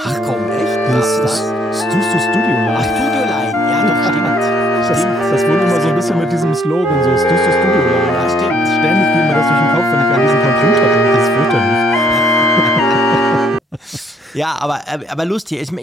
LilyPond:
<<
  \new Staff \with { instrumentName = "Clarinet" } { \time 4/4 \key bes \major \tempo 4 = 71 d''4. ees''8 a''4 g''4 | f''4 ees''4 d''4. r8 | \key ees \mixolydian c''4. ees''8 g''4 f''4 | ees''4. g''8 c'''4 bes''8 r8 | }
  \new Staff \with { instrumentName = "Alto saxophone" } { \time 4/4 \key bes \major f'8 g'8 a'8 r8 f'8 f'8 ees'4 | d'4 g'8 f'8 g'4 f'8 g'8 | \key ees \mixolydian aes'8 bes'8 aes'8 f'8 ees'8 r8 des'8 f'8 | g'8 aes'8 g'8 f'8 ees'4 g'4 | }
  \new Staff \with { instrumentName = "Tenor saxophone" } { \time 4/4 \key bes \major f'8 f'8 a'8 g'8 f'2 | f'2 g'8 f'8 f'8 r8 | \key ees \mixolydian aes'8 aes'8 g'8 f'8 ees'4 des'8 f'8 | g'4 g'8 f'8 ees'4 des'4 | }
  \new Staff \with { instrumentName = "Baritone saxophone" } { \clef bass \time 4/4 \key bes \major a,1 | bes,2.~ bes,8 r8 | \key ees \mixolydian f,2 bes,2~ | bes,1 | }
>>